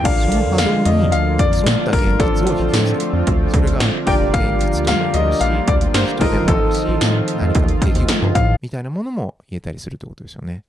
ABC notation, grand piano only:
X:1
M:4/4
L:1/8
Q:1/4=112
K:Bb
V:1 name="Grand piano"
f2 f e f d2 B | A6 z g | f2 f e f d c B | A6 z f |]